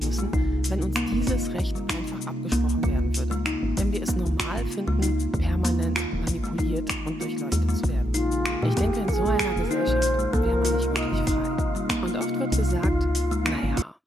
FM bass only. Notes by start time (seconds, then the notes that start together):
Already playing: A#1
0.33 C2
1.12 G1
1.27 G1
2.52 C2
2.84 C#2
3.63 G#1
3.78 G#1
4.25 C#2
4.56 G#1
4.88 C#2
5.34 D#2
6.13 D#1
6.27 A#1
7.52 D#2
7.84 A#1
8.63 A#2
8.77 F2
9.25 A#1
9.56 F1
9.87 A#1
10.33 C2
11.12 G1
11.27 G1
12.52 C2
12.84 C#2
13.63 G#1
13.77 G#1